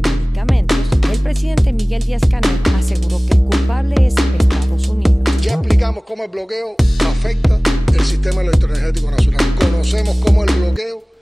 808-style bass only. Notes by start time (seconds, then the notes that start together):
Already playing: E1
0.49 E1
0.92 G1
1.58 E1
2.23 E1
2.66 B1
3.31 C2
3.97 C2
4.40 C2
5.05 C2
5.49 E3
5.60 C2
5.70 C2
6.79 E1
7.44 E1
7.88 G1
8.53 E1
9.18 E1
9.62 B1
10.27 C2